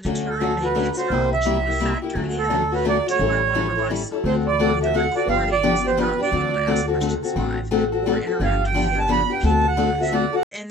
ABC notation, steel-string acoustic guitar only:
X:1
M:3/4
L:1/16
Q:"Swing" 1/4=173
K:D
V:1 name="Steel-string acoustic guitar"
[D,F,A,CF]2 z2 [D,F,A,CF] z [A,CF]2 [D,F,A,CF] z [A,CF]2 | [=C,G,_B,EG]2 z2 [C,G,B,EG] z [B,EG]2 [C,G,B,EG] z [B,EG]2 | [D,F,A,CF]2 z2 [D,F,A,CF] z [A,CF]2 [D,F,A,CF] z [A,CF]2 | [E,G,CEA]2 z2 [E,G,CEA] z [CEA]2 [E,G,CEA] z [CEA]2 |
[K:Dmix] [D,A,CFA]2 z2 [D,A,CFA] z [CFA]2 [D,A,CFA] z [CFA]2 | [D,=F,B,DG]2 z2 [D,F,B,DG] z [B,DG]2 [D,F,B,DG] z [B,DG]2 | [D,A,CFA]2 z2 [D,A,CFA] z [CFA]2 [D,A,CFA] z [CFA]2 | [D,A,CFA]2 z2 [D,A,CFA] z [CFA]2 [D,A,CFA] z [CFA]2 |
[D,=F,B,DG]2 z2 [D,F,B,DG] z [B,DG]2 [D,F,B,DG] z [B,DG]2 | [D,A,CFA]2 z2 [D,A,CFA] z [CFA]2 [D,A,CFA] z [CFA]2 |]